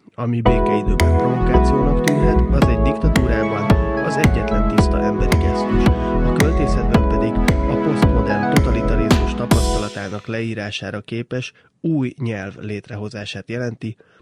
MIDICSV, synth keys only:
0, 0, Header, 1, 2, 480
1, 0, Start_track
1, 0, Key_signature, 4, "major"
1, 0, Tempo, 540541
1, 407, Time_signature, 4, 2, 24, 8
1, 10421, End_track
2, 0, Start_track
2, 0, Title_t, "Synth keys"
2, 0, Program_c, 0, 88
2, 403, Note_on_c, 0, 56, 90
2, 404, Note_on_c, 0, 64, 85
2, 405, Note_on_c, 0, 66, 84
2, 407, Note_on_c, 0, 71, 99
2, 666, Note_off_c, 0, 56, 0
2, 667, Note_off_c, 0, 64, 0
2, 668, Note_off_c, 0, 66, 0
2, 668, Note_off_c, 0, 71, 0
2, 883, Note_on_c, 0, 56, 83
2, 885, Note_on_c, 0, 64, 79
2, 886, Note_on_c, 0, 66, 75
2, 887, Note_on_c, 0, 71, 90
2, 1147, Note_off_c, 0, 56, 0
2, 1147, Note_off_c, 0, 64, 0
2, 1148, Note_off_c, 0, 66, 0
2, 1149, Note_off_c, 0, 71, 0
2, 1362, Note_on_c, 0, 56, 79
2, 1364, Note_on_c, 0, 64, 72
2, 1365, Note_on_c, 0, 66, 78
2, 1367, Note_on_c, 0, 71, 90
2, 1626, Note_off_c, 0, 56, 0
2, 1627, Note_off_c, 0, 64, 0
2, 1628, Note_off_c, 0, 66, 0
2, 1629, Note_off_c, 0, 71, 0
2, 1843, Note_on_c, 0, 56, 79
2, 1844, Note_on_c, 0, 64, 71
2, 1846, Note_on_c, 0, 66, 71
2, 1847, Note_on_c, 0, 71, 85
2, 2106, Note_off_c, 0, 56, 0
2, 2107, Note_off_c, 0, 64, 0
2, 2108, Note_off_c, 0, 66, 0
2, 2109, Note_off_c, 0, 71, 0
2, 2322, Note_on_c, 0, 57, 92
2, 2324, Note_on_c, 0, 64, 84
2, 2325, Note_on_c, 0, 68, 87
2, 2327, Note_on_c, 0, 73, 102
2, 2586, Note_off_c, 0, 57, 0
2, 2587, Note_off_c, 0, 64, 0
2, 2588, Note_off_c, 0, 68, 0
2, 2589, Note_off_c, 0, 73, 0
2, 2802, Note_on_c, 0, 57, 82
2, 2803, Note_on_c, 0, 64, 76
2, 2805, Note_on_c, 0, 68, 74
2, 2807, Note_on_c, 0, 73, 91
2, 3045, Note_on_c, 0, 85, 69
2, 3066, Note_off_c, 0, 57, 0
2, 3067, Note_off_c, 0, 64, 0
2, 3068, Note_off_c, 0, 68, 0
2, 3068, Note_off_c, 0, 73, 0
2, 3269, Note_off_c, 0, 85, 0
2, 3282, Note_on_c, 0, 57, 83
2, 3284, Note_on_c, 0, 64, 78
2, 3285, Note_on_c, 0, 68, 74
2, 3285, Note_on_c, 0, 81, 72
2, 3287, Note_on_c, 0, 73, 94
2, 3509, Note_off_c, 0, 81, 0
2, 3526, Note_on_c, 0, 80, 68
2, 3546, Note_off_c, 0, 57, 0
2, 3547, Note_off_c, 0, 64, 0
2, 3548, Note_off_c, 0, 68, 0
2, 3549, Note_off_c, 0, 73, 0
2, 3749, Note_off_c, 0, 80, 0
2, 3764, Note_on_c, 0, 57, 78
2, 3765, Note_on_c, 0, 64, 72
2, 3766, Note_on_c, 0, 68, 73
2, 3766, Note_on_c, 0, 78, 70
2, 3768, Note_on_c, 0, 73, 83
2, 3989, Note_off_c, 0, 78, 0
2, 4006, Note_on_c, 0, 76, 69
2, 4027, Note_off_c, 0, 57, 0
2, 4028, Note_off_c, 0, 64, 0
2, 4028, Note_off_c, 0, 68, 0
2, 4029, Note_off_c, 0, 73, 0
2, 4230, Note_off_c, 0, 76, 0
2, 4243, Note_on_c, 0, 56, 92
2, 4244, Note_on_c, 0, 64, 90
2, 4246, Note_on_c, 0, 66, 86
2, 4247, Note_on_c, 0, 71, 101
2, 4506, Note_off_c, 0, 56, 0
2, 4507, Note_off_c, 0, 64, 0
2, 4508, Note_off_c, 0, 66, 0
2, 4509, Note_off_c, 0, 71, 0
2, 4724, Note_on_c, 0, 56, 84
2, 4725, Note_on_c, 0, 64, 77
2, 4727, Note_on_c, 0, 66, 77
2, 4728, Note_on_c, 0, 71, 92
2, 4987, Note_off_c, 0, 56, 0
2, 4988, Note_off_c, 0, 64, 0
2, 4988, Note_off_c, 0, 66, 0
2, 4989, Note_off_c, 0, 71, 0
2, 5203, Note_on_c, 0, 56, 80
2, 5205, Note_on_c, 0, 64, 74
2, 5206, Note_on_c, 0, 66, 75
2, 5208, Note_on_c, 0, 71, 93
2, 5467, Note_off_c, 0, 56, 0
2, 5468, Note_off_c, 0, 64, 0
2, 5468, Note_off_c, 0, 66, 0
2, 5469, Note_off_c, 0, 71, 0
2, 5683, Note_on_c, 0, 56, 79
2, 5685, Note_on_c, 0, 64, 69
2, 5687, Note_on_c, 0, 66, 74
2, 5688, Note_on_c, 0, 73, 86
2, 5946, Note_off_c, 0, 56, 0
2, 5947, Note_off_c, 0, 64, 0
2, 5948, Note_off_c, 0, 66, 0
2, 5949, Note_off_c, 0, 73, 0
2, 6164, Note_on_c, 0, 56, 94
2, 6165, Note_on_c, 0, 61, 86
2, 6166, Note_on_c, 0, 64, 85
2, 6168, Note_on_c, 0, 71, 105
2, 6427, Note_off_c, 0, 56, 0
2, 6428, Note_off_c, 0, 61, 0
2, 6428, Note_off_c, 0, 64, 0
2, 6429, Note_off_c, 0, 71, 0
2, 6644, Note_on_c, 0, 56, 83
2, 6645, Note_on_c, 0, 61, 81
2, 6647, Note_on_c, 0, 64, 76
2, 6648, Note_on_c, 0, 71, 95
2, 6907, Note_off_c, 0, 56, 0
2, 6908, Note_off_c, 0, 61, 0
2, 6909, Note_off_c, 0, 64, 0
2, 6909, Note_off_c, 0, 71, 0
2, 7124, Note_on_c, 0, 56, 78
2, 7125, Note_on_c, 0, 61, 76
2, 7126, Note_on_c, 0, 64, 75
2, 7128, Note_on_c, 0, 71, 94
2, 7366, Note_on_c, 0, 80, 72
2, 7387, Note_off_c, 0, 56, 0
2, 7388, Note_off_c, 0, 61, 0
2, 7388, Note_off_c, 0, 64, 0
2, 7389, Note_off_c, 0, 71, 0
2, 7478, Note_off_c, 0, 80, 0
2, 7484, Note_on_c, 0, 78, 66
2, 7597, Note_off_c, 0, 78, 0
2, 7602, Note_on_c, 0, 56, 77
2, 7603, Note_on_c, 0, 61, 73
2, 7604, Note_on_c, 0, 76, 70
2, 7605, Note_on_c, 0, 64, 73
2, 7607, Note_on_c, 0, 71, 83
2, 7866, Note_off_c, 0, 56, 0
2, 7866, Note_off_c, 0, 61, 0
2, 7867, Note_off_c, 0, 64, 0
2, 7868, Note_off_c, 0, 71, 0
2, 8051, Note_off_c, 0, 76, 0
2, 8086, Note_on_c, 0, 56, 80
2, 8086, Note_on_c, 0, 64, 75
2, 8086, Note_on_c, 0, 66, 69
2, 8086, Note_on_c, 0, 71, 89
2, 8220, Note_off_c, 0, 56, 0
2, 8220, Note_off_c, 0, 64, 0
2, 8220, Note_off_c, 0, 66, 0
2, 8220, Note_off_c, 0, 71, 0
2, 8445, Note_on_c, 0, 66, 75
2, 8445, Note_on_c, 0, 71, 88
2, 8446, Note_on_c, 0, 56, 76
2, 8446, Note_on_c, 0, 64, 70
2, 8669, Note_off_c, 0, 56, 0
2, 8669, Note_off_c, 0, 64, 0
2, 8669, Note_off_c, 0, 66, 0
2, 8669, Note_off_c, 0, 71, 0
2, 10421, End_track
0, 0, End_of_file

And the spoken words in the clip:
Ami békeidőben provokációnak tűnhet, az egy diktatúrában az egyetlen tiszta emberi gesztus, a költészetben pedig a posztmodern totalitarizmus tapasztalatának leírására képes új nyelv létrehozását jelenti,